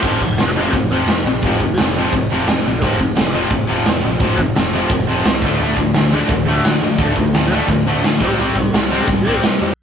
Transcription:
<<
  \new Staff \with { instrumentName = "Distorted electric guitar" } { \clef bass \time 4/4 \key f \major \tempo 4 = 172 <f, c f>8 <f, c>8 <f, c>8 <f, c f>8 <f, c>8 <f, c f>8 <f, c>8 <f, c>8 | <f, c f>8 <f, c>8 <f, c>8 <f, c f>8 <f, c>8 <f, c f>8 <f, c>8 <f, c>8 | <f, c f>8 <f, c>8 <f, c>8 <f, c f>8 <f, c>8 <f, c f>8 <f, c>8 <f, c>8 | <f, c f>8 <f, c>8 <f, c>8 <f, c f>8 <f, c>8 <f, c f>8 <f, c>8 <d a d'>8 |
<d a d'>8 <d a>8 <d a>8 <d a d'>8 <d a>8 <d a d'>8 <d a>8 <d a>8 | <d a d'>8 <d a>8 <d a>8 <d a d'>8 <d a>8 <d a d'>8 <d a>8 <c g c'>8 | <c g c'>8 <c g>8 <c g>8 <c g c'>8 <c g>8 <c g c'>8 <c g>8 <c g>8 | }
  \new Staff \with { instrumentName = "Distorted electric guitar" } { \clef bass \time 4/4 \key f \major <f, c f>8 <f, c>8 <f, c>8 <f, c f>8 <f, c>8 <f, c f>8 <f, c>8 <f, c>8 | <f, c f>8 <f, c>8 <f, c>8 <f, c f>8 <f, c>8 <f, c f>8 <f, c>8 <f, c>8 | <f, c f>8 <f, c>8 <f, c>8 <f, c f>8 <f, c>8 <f, c f>8 <f, c>8 <f, c>8 | <f, c f>8 <f, c>8 <f, c>8 <f, c f>8 <f, c>8 <f, c f>8 <f, c>8 <d f a>8 |
<d f a>8 <d f>8 <d f>8 <d f a>8 <d f>8 <d f a>8 <d f>8 <d f>8 | <d f a>8 <d f>8 <d f>8 <d f a>8 <d f>8 <d f a>8 <d f>8 <c g c'>8 | <c g c'>8 <c g>8 <c g>8 <c g c'>8 <c g>8 <c g c'>8 <c g>8 <c g>8 | }
  \new Staff \with { instrumentName = "Picked electric bass" } { \clef bass \time 4/4 \key f \major f,,8 f,,8 f,,4 f,,8 f,,8 f,8 bes,,8 | f,,8 f,,8 f,,4 f,,8 f,,8 f,8 bes,,8 | f,,8 f,,8 f,,4 f,,8 f,,8 f,8 bes,,8 | f,,8 f,,8 f,,4 f,,8 f,,8 c,8 d,8 |
d,8 d,8 d,4 d,8 d,8 d8 g,8 | d,8 d,8 d,4 d,8 d,8 d8 c,8 | c,8 c,8 c,4 c,8 c,8 c8 f,8 | }
  \new DrumStaff \with { instrumentName = "Drums" } \drummode { \time 4/4 <cymc bd>8 <hho bd>8 <hho sn>8 hho8 <hho bd>8 hho8 <hho sn>8 hho8 | <hho bd>8 <hho bd>8 <hho sn>8 hho8 <hho bd>8 hho8 <hho sn>8 hho8 | <hho bd>8 <hho bd>8 <hho sn>8 hho8 <hho bd>8 hho8 <hho sn>8 hho8 | <hho bd>8 <hho bd>8 <hho sn>8 hho8 <hho bd>8 hho8 <hho sn>8 <hho bd>8 |
hho8 <hho bd>8 <hho sn>8 hho8 <hho bd>8 hho8 <hho sn>8 hho8 | <hho bd>8 <hho bd>8 <hho sn>8 hho8 <hho bd>8 hho8 <hho sn>8 <hho bd>8 | hho8 <hho bd>8 <hho sn>8 hho8 <hho bd>8 hho8 <hho sn>8 hho8 | }
>>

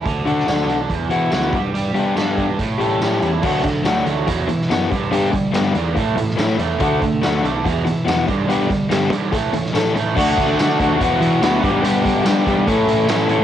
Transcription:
<<
  \new Staff \with { instrumentName = "Overdriven electric guitar" } { \time 4/4 \key d \major \tempo 4 = 143 r8 <d a d' fis'>8 <d a d' fis'>8 r4 <e b e' fis'>8 <e b e' fis'>8 r8 | r8 <g b d' g'>8 <g b d' g'>8 r4 <e g cis' g'>8 <e g cis' g'>8 r8 | <fis a d' fis'>8 r8 <fis a d' fis'>8 r4. <e b e' fis'>8 r8 | <g b d' g'>8 r8 <g b d' g'>8 r4. <e a cis' e'>8 r8 |
<d a d' fis'>8 r8 <d a d' fis'>8 r4. <e b e' fis'>8 r8 | <g b d' g'>8 r8 <g b d' g'>8 r4. <e a cis' a'>8 r8 | <d a d' fis'>4 <d a d' fis'>8 <d a d' fis'>8 <e, b, e b e' fis'>4 <e, b, e b e' fis'>8 <g, d g b d' g'>8 | <g, d g b d' g'>4 <g, d g b d' g'>8 <g, d g b d' g'>8 <a, e a cis' a'>4 <a, e a cis' a'>8 <a, e a cis' a'>8 | }
  \new Staff \with { instrumentName = "Overdriven electric guitar" } { \clef bass \time 4/4 \key d \major d8 d'8 d8 d'8 e,8 e'8 b8 g8 | g8 d'8 g8 d'8 a,8 a'8 g8 e'8 | <d fis a>8 <d fis>8 <d fis>8 <d fis a>8 <e, b, fis>8 <e, b,>8 <e, b,>8 <g, d g>8 | <g, d g>8 <g, d>8 <g, d>8 <g, d g>8 <a, e a>8 <a, e>8 <a, e>8 <a, e a>8 |
<d a d'>8 <d a>8 <d a>8 <d a d'>8 <e, b, e>8 <e, b,>8 <e, b,>8 <g, d g>8 | <g, d g>8 <g, d>8 <g, d>8 <g, d g>8 <a, e a>8 <a, e>8 <a, e>8 <a, e a>8 | <d a d' fis'>4 <d a d' fis'>8 <d a d' fis'>8 <e, b, e b e' fis'>4 <e, b, e b e' fis'>8 <g, d g b d' g'>8 | <g, d g b d' g'>4 <g, d g b d' g'>8 <g, d g b d' g'>8 <a, e a cis' e'>4 <a, e a cis' e'>8 <a, e a cis' e'>8 | }
  \new Staff \with { instrumentName = "Picked electric bass" } { \clef bass \time 4/4 \key d \major d,8 d8 d,8 b,,8 e,8 e8 d,8 g,8 | g,8 g8 g,8 g,8 a,8 a,8 a,8 e,8 | d,8 d8 d,8 d,8 e,8 e8 fis,8 g,8 | g,8 g8 g,8 e,8 a,8 a,8 a,8 e,8 |
d,8 d8 d,8 b,,8 e,8 e8 e,8 g,8 | g,8 g8 g,8 g8 a,8 a,8 a,8 a,8 | d,8 d16 d,16 d8 d,16 ees,16 e,8 e8 d,8 g,16 g,16 | g,8 g16 g,16 g8 g,16 g16 a,8 a,8 a,8 a,16 a,16 | }
  \new DrumStaff \with { instrumentName = "Drums" } \drummode { \time 4/4 <hh bd>8 hh16 sn16 <hh sn tamb>8 hh8 <hh bd>8 hh8 <hh sn tamb>8 <hh bd>8 | hh8 hh8 <hh sn tamb>8 <hh bd>8 <hh bd>8 hh8 <hh sn tamb>8 hh8 | <cymc bd>8 <hh bd>8 <hh sn tamb>8 hh8 <hh bd>8 hh16 sn16 <hh sn tamb>8 <hh bd>8 | hh8 <hh bd>8 <hh sn tamb>8 hh8 <hh bd>8 hh16 sn16 <hh sn tamb>8 hh8 |
<hh bd>8 <hh bd>8 <hh sn tamb>8 hh8 <hh bd>8 hh8 <hh sn tamb>8 <hh bd>8 | hh8 <hh bd>8 <hh sn tamb>8 hh8 <hh bd>8 hh16 sn16 <hh sn tamb>8 hh8 | <cymc bd>8 <hh bd>8 <hh sn tamb>8 <hh bd>8 <hh bd>8 hh8 <hh sn tamb>8 <hh bd>8 | hh8 <hh bd>8 <hh sn tamb>8 <hh bd>8 <hh bd>8 hh8 <hh sn tamb>8 hh8 | }
>>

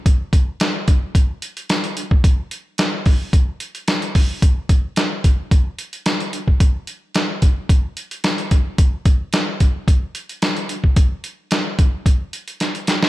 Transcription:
\new DrumStaff \with { instrumentName = "Drums" } \drummode { \time 4/4 \tempo 4 = 110 <hh bd>8 <hh bd>8 <hh sn>8 <hh bd>8 <hh bd>8 hh16 hh16 <hh sn>16 hh16 hh16 bd16 | <hh bd>8 hh8 <hh sn>8 <hho bd>8 <hh bd>8 hh16 hh16 <hh sn>16 hh16 <hho bd>8 | <hh bd>8 <hh bd>8 <hh sn>8 <hh bd>8 <hh bd>8 hh16 hh16 <hh sn>16 hh16 hh16 bd16 | <hh bd>8 hh8 <hh sn>8 <hh bd>8 <hh bd>8 hh16 hh16 <hh sn>16 hh16 <hh bd>8 |
<hh bd>8 <hh bd>8 <hh sn>8 <hh bd>8 <hh bd>8 hh16 hh16 <hh sn>16 hh16 hh16 bd16 | <hh bd>8 hh8 <hh sn>8 <hh bd>8 <hh bd>8 hh16 hh16 <hh sn>16 hh16 <hh sn>16 sn16 | }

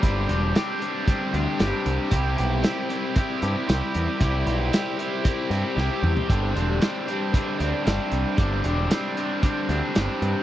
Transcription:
<<
  \new Staff \with { instrumentName = "Overdriven electric guitar" } { \time 4/4 \key c \major \tempo 4 = 115 <g c' d' g'>8 <c' d' g'>8 <g c' d' g'>8 <c' d' g'>8 <g c' d' g'>8 <c' d' g'>8 <g c' d' g'>4 | <c' e' g'>8 <e' g'>8 <c' e' g'>8 <e' g'>8 <c' e' g'>8 <e' g'>8 <c' e' g'>4 | <c' e' g'>8 <e' g'>8 <c' e' g'>8 <e' g'>8 <c' e' g'>8 <e' g'>8 <c' e' g'>4 | <g c' d'>8 <c' d'>8 <g c' d'>8 <c' d'>8 <g c' d'>8 <c' d'>8 <g c' d'>4 |
<g c' d'>8 <c' d'>8 <g c' d'>8 <c' d'>8 <g c' d'>8 <c' d'>8 <g c' d'>4 | }
  \new Staff \with { instrumentName = "Overdriven electric guitar" } { \time 4/4 \key c \major <g, d g c' d' g'>8 <g c' d' g'>8 <g c' d' g'>8 <g c' d' g'>8 <g, d g c' d' g'>8 <g c' d' g'>8 <g c' d' g'>4 | <c g c' e' g'>8 <c' e' g'>8 <g c' e' g'>8 <c' e' g'>8 <c g c' e' g'>8 <c' e' g'>8 <g c' e' g'>4 | <c g c' e' g'>8 <c' e' g'>8 <g c' e' g'>8 <c' e' g'>8 <c g c' e' g'>8 <c' e' g'>8 <g c' e' g'>4 | <g, d g c' d' g'>8 <g c' d' g'>8 <g c' d' g'>8 <g c' d' g'>8 <g, d g c' d' g'>8 <g c' d' g'>8 <g c' d' g'>4 |
<g, d g c' d' g'>8 <g c' d' g'>8 <g c' d' g'>8 <g c' d' g'>8 <g, d g c' d' g'>8 <g c' d' g'>8 <g c' d' g'>4 | }
  \new Staff \with { instrumentName = "Picked electric bass" } { \clef bass \time 4/4 \key c \major g,,8 e,,8 r4. d,16 r16 g,,16 r16 c,16 r16 | c,8 b,,8 r4. g,16 r16 c,16 r16 e,16 r16 | c,8 b,,8 r4. g,16 r16 c,16 r16 e,16 r16 | g,,8 e,,8 r4. d,16 r16 g,,16 r16 c,16 r16 |
g,,8 e,,8 r4. d,16 r16 g,,16 r16 g,16 r16 | }
  \new DrumStaff \with { instrumentName = "Drums" } \drummode { \time 4/4 <hh bd>8 hh8 <hh sn>8 hh8 <hh bd>8 hh8 <hh sn>8 hh8 | <hh bd>8 hh8 <hh sn>8 hh8 <hh bd>8 hh8 <hh sn>8 hh8 | <hh bd>8 hh8 <hh sn>8 hh8 <hh bd>8 hh8 sn8 toml16 tomfh16 | <hh bd>8 hh8 <hh sn>8 hh8 <hh bd>8 hh8 <hh sn>8 hh8 |
<hh bd>8 hh8 <hh sn>8 hh8 <hh bd>8 hh8 <hh sn>8 hh8 | }
>>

